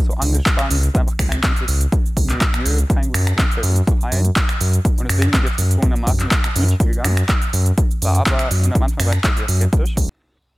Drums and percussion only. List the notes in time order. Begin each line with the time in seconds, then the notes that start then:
0.11 shaker
0.22 open hi-hat, shaker
0.34 closed hi-hat, shaker
0.46 kick, clap, closed hi-hat, shaker
0.59 finger snap, closed hi-hat, shaker
0.71 open hi-hat, shaker
0.83 closed hi-hat, shaker
0.95 kick, closed hi-hat, shaker
1.08 closed hi-hat, shaker
1.19 finger snap, kick, open hi-hat, shaker
1.32 finger snap, closed hi-hat, shaker
1.44 kick, clap, closed hi-hat, shaker
1.56 closed hi-hat, shaker
1.68 open hi-hat, shaker
1.81 closed hi-hat, shaker
1.92 kick, closed hi-hat, shaker
2.06 shaker
2.17 kick, open hi-hat, shaker
2.29 clap, closed hi-hat, shaker
2.41 kick, clap, closed hi-hat, shaker
2.54 finger snap, closed hi-hat, shaker
2.66 open hi-hat, shaker
2.78 closed hi-hat, shaker
2.90 kick, closed hi-hat, shaker
3.03 closed hi-hat, shaker
3.14 finger snap, open hi-hat, shaker
3.27 finger snap, shaker
3.39 kick, clap, closed hi-hat, shaker
3.51 closed hi-hat, shaker
3.63 open hi-hat, shaker
3.76 closed hi-hat, shaker
3.87 kick, closed hi-hat, shaker
4.01 shaker
4.12 open hi-hat, shaker
4.25 closed hi-hat, shaker
4.36 kick, clap, closed hi-hat, shaker
4.49 finger snap, closed hi-hat, shaker
4.61 open hi-hat, shaker
4.73 closed hi-hat, shaker
4.85 kick, closed hi-hat, shaker
4.98 closed hi-hat, shaker
5.09 finger snap, open hi-hat, shaker
5.22 finger snap, closed hi-hat, shaker
5.34 kick, clap, closed hi-hat, shaker
5.47 closed hi-hat, shaker
5.58 open hi-hat, shaker
5.71 closed hi-hat, shaker
5.83 kick, closed hi-hat, shaker
5.96 shaker
6.07 kick, open hi-hat, shaker
6.20 clap, closed hi-hat, shaker
6.31 kick, clap, closed hi-hat, shaker
6.44 finger snap, closed hi-hat, shaker
6.56 open hi-hat, shaker
6.68 closed hi-hat, shaker
6.80 kick, closed hi-hat, shaker
6.93 closed hi-hat, shaker
7.04 finger snap, open hi-hat, shaker
7.17 finger snap, closed hi-hat, shaker
7.29 kick, clap, closed hi-hat, shaker
7.42 closed hi-hat, shaker
7.53 open hi-hat, shaker
7.66 closed hi-hat, shaker
7.78 kick, closed hi-hat, shaker
7.91 shaker
8.02 open hi-hat, shaker
8.15 closed hi-hat, shaker
8.26 kick, clap, closed hi-hat, shaker
8.39 finger snap, closed hi-hat, shaker
8.51 open hi-hat, shaker
8.64 closed hi-hat, shaker
8.75 kick, closed hi-hat, shaker
8.88 closed hi-hat, shaker
9.00 finger snap, open hi-hat, shaker
9.13 finger snap, closed hi-hat, shaker
9.24 kick, clap, closed hi-hat, shaker
9.37 closed hi-hat, shaker
9.48 open hi-hat, shaker
9.61 closed hi-hat, shaker
9.73 kick, closed hi-hat, shaker
9.86 closed hi-hat, shaker
9.97 kick, open hi-hat, shaker